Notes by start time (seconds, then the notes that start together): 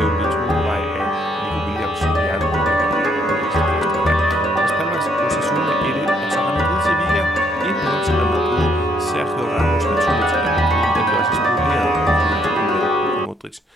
Already playing: G2 D3 G3 G#4 B4 C#5
0.24 G4, tabla te
0.36 G3
0.49 D3 G#4, tabla tin, tabla ge
1.00 tabla na
1.05 G3
1.25 tabla na
1.50 tabla tin, tabla ge
1.62 G3
1.76 tabla na
2.01 D#5, tabla na, tabla ge
2.15 G2 D5
2.27 tabla te
2.39 C#5, tabla ge
2.52 B4, tabla tin, tabla ge
2.66 D5
2.72 D3
2.78 C#5, tabla na
2.91 B4, tabla ke
3.04 G#4, tabla te
3.16 tabla te
3.27 G3 C#5, tabla ke
3.41 B4, tabla te
3.54 G#4, tabla na, tabla ge
3.68 G4
3.80 B4, tabla ge
3.84 G3
3.94 C#5
4.05 D5, tabla tin, tabla ge
4.19 D#5
4.31 B4
4.39 G2
4.44 C#5
4.56 D5, tabla tin
4.69 D#5
4.94 D3 B4
5.06 C#5, tabla te
5.18 D5, tabla te
5.30 D#5, tabla ke
5.42 B4, tabla te
5.50 G3
5.56 C#5, tabla te
5.67 D5, tabla te
5.81 tabla ke
5.94 tabla te
6.04 G3 D5, tabla tin
6.31 C#5, tabla na
6.56 B4, tabla na, tabla ge
6.60 G2
6.85 D5
7.06 D5, tabla tin, tabla ge
7.16 D3
7.36 C#5
7.57 B4, tabla te
7.69 G3, tabla te
7.82 G4, tabla ke
7.95 tabla te
8.07 F#4, tabla na, tabla ge
8.23 G3
8.32 G#4, tabla te
8.52 B4
8.57 G#4, tabla tin, tabla ge
8.80 G2
9.07 tabla na
9.32 D3, tabla na
9.58 B4, tabla tin, tabla ge
9.81 C#5 D5
9.90 G3
9.97 D5
10.07 D#5, tabla na, tabla ge
10.17 F#5 G5
10.32 G5, tabla te
10.43 G3 G#5, tabla ge
10.57 B5, tabla tin, tabla ge
10.70 C#6
10.83 B5, tabla na
10.95 G2 G#5, tabla ke
11.07 G5, tabla te
11.19 F#5, tabla te
11.32 D#5, tabla ke
11.44 D5, tabla te
11.55 D3 C#5, tabla na, tabla ge
11.70 B4
11.83 G#4, tabla te
11.95 D#5, tabla ge
12.07 G3 D5, tabla tin, tabla ge
12.20 C#5
12.32 B4, tabla na
12.44 G#4, tabla ke
12.56 G4, tabla tin
12.63 G3
12.69 F#4
12.80 G#4, tabla na
13.07 tabla te
13.16 G2, tabla te